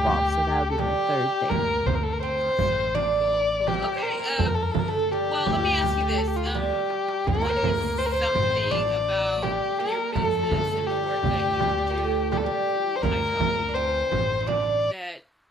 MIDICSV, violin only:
0, 0, Header, 1, 2, 480
1, 0, Start_track
1, 0, Tempo, 721154
1, 1000, Time_signature, 4, 2, 24, 8
1, 9939, End_track
2, 0, Start_track
2, 0, Title_t, "Violin"
2, 0, Program_c, 0, 40
2, 0, Note_on_c, 0, 67, 89
2, 473, Note_off_c, 0, 67, 0
2, 477, Note_on_c, 0, 69, 61
2, 532, Note_on_c, 0, 67, 87
2, 542, Note_off_c, 0, 69, 0
2, 998, Note_on_c, 0, 70, 87
2, 1008, Note_off_c, 0, 67, 0
2, 1241, Note_on_c, 0, 72, 67
2, 1251, Note_off_c, 0, 70, 0
2, 1297, Note_on_c, 0, 70, 66
2, 1307, Note_off_c, 0, 72, 0
2, 1351, Note_on_c, 0, 69, 74
2, 1361, Note_off_c, 0, 70, 0
2, 1417, Note_on_c, 0, 70, 67
2, 1427, Note_off_c, 0, 69, 0
2, 1475, Note_off_c, 0, 70, 0
2, 1479, Note_on_c, 0, 72, 88
2, 1961, Note_on_c, 0, 74, 86
2, 1971, Note_off_c, 0, 72, 0
2, 2448, Note_on_c, 0, 67, 77
2, 2458, Note_off_c, 0, 74, 0
2, 2680, Note_on_c, 0, 70, 66
2, 2689, Note_off_c, 0, 67, 0
2, 2922, Note_on_c, 0, 69, 71
2, 2932, Note_off_c, 0, 70, 0
2, 2971, Note_on_c, 0, 70, 75
2, 2981, Note_off_c, 0, 69, 0
2, 3027, Note_on_c, 0, 69, 70
2, 3037, Note_off_c, 0, 70, 0
2, 3079, Note_on_c, 0, 70, 60
2, 3089, Note_off_c, 0, 69, 0
2, 3138, Note_on_c, 0, 69, 62
2, 3148, Note_off_c, 0, 70, 0
2, 3193, Note_on_c, 0, 70, 59
2, 3203, Note_off_c, 0, 69, 0
2, 3252, Note_on_c, 0, 69, 83
2, 3262, Note_off_c, 0, 70, 0
2, 3405, Note_on_c, 0, 67, 82
2, 3415, Note_off_c, 0, 69, 0
2, 4113, Note_on_c, 0, 69, 55
2, 4123, Note_off_c, 0, 67, 0
2, 4177, Note_on_c, 0, 67, 59
2, 4187, Note_off_c, 0, 69, 0
2, 4235, Note_on_c, 0, 65, 60
2, 4245, Note_off_c, 0, 67, 0
2, 4301, Note_on_c, 0, 67, 62
2, 4311, Note_off_c, 0, 65, 0
2, 4354, Note_off_c, 0, 67, 0
2, 4358, Note_on_c, 0, 67, 69
2, 4840, Note_on_c, 0, 70, 87
2, 4850, Note_off_c, 0, 67, 0
2, 5314, Note_on_c, 0, 72, 78
2, 5324, Note_off_c, 0, 70, 0
2, 5363, Note_on_c, 0, 70, 66
2, 5373, Note_off_c, 0, 72, 0
2, 5406, Note_on_c, 0, 72, 93
2, 5416, Note_off_c, 0, 70, 0
2, 5801, Note_on_c, 0, 74, 79
2, 5811, Note_off_c, 0, 72, 0
2, 6276, Note_on_c, 0, 67, 68
2, 6286, Note_off_c, 0, 74, 0
2, 6516, Note_on_c, 0, 70, 70
2, 6526, Note_off_c, 0, 67, 0
2, 6749, Note_off_c, 0, 70, 0
2, 6753, Note_on_c, 0, 69, 88
2, 7230, Note_on_c, 0, 67, 86
2, 7240, Note_off_c, 0, 69, 0
2, 8193, Note_off_c, 0, 67, 0
2, 8197, Note_on_c, 0, 67, 69
2, 8237, Note_on_c, 0, 69, 58
2, 8247, Note_off_c, 0, 67, 0
2, 8284, Note_on_c, 0, 67, 74
2, 8294, Note_off_c, 0, 69, 0
2, 8626, Note_on_c, 0, 72, 60
2, 8636, Note_off_c, 0, 67, 0
2, 8667, Note_on_c, 0, 70, 91
2, 8677, Note_off_c, 0, 72, 0
2, 9148, Note_on_c, 0, 72, 76
2, 9158, Note_off_c, 0, 70, 0
2, 9627, Note_on_c, 0, 74, 83
2, 9637, Note_off_c, 0, 72, 0
2, 9939, Note_off_c, 0, 74, 0
2, 9939, End_track
0, 0, End_of_file